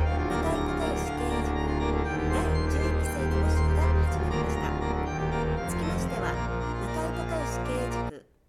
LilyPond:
<<
  \new Staff \with { instrumentName = "Pipe organ" } { \time 4/4 \key bes \major \tempo 4 = 119 f''16 f'16 <d'' bes''>16 d16 bes''16 f'16 <d'' bes''>16 d16 f''16 f'16 <d'' bes''>16 d16 bes''16 f'16 <d'' bes''>16 d16 | g''16 g'16 <c'' c'''>16 ees16 c'''16 g'16 <c'' c'''>16 ees16 g''16 g'16 <c'' c'''>16 ees16 c'''16 g'16 <c'' c'''>16 ees16 | f''16 f'16 <d'' bes''>16 d16 bes''16 f'16 <d'' bes''>16 d16 g''16 g'16 <d'' bes''>16 bes,16 f''16 f'16 <ees'' a''>16 c16 | f''16 f'16 <d'' bes''>16 f16 bes''16 f'16 <d'' bes''>16 f16 f''16 f'16 <d'' bes''>16 f16 bes''16 f'16 <d'' bes''>16 f16 | }
  \new Staff \with { instrumentName = "Pipe organ" } { \clef bass \time 4/4 \key bes \major << { d,8 bes16 r8. bes16 r16 d,8 bes16 r8. bes16 r16 | ees,8 g16 r8. g16 r16 ees,8 g16 r8. g16 r16 | d,8 bes16 r8. bes16 r16 ees,8 bes16 r16 f,8 a16 r16 | bes,8 bes16 r16 d'16 r16 bes16 r16 f16 r16 bes16 r16 d'16 r16 bes16 r16 | } \\ { d,,2 d,,2 | ees,,2 ees,,2 | d,,2 ees,,4 f,,4 | bes,,1 | } >> }
>>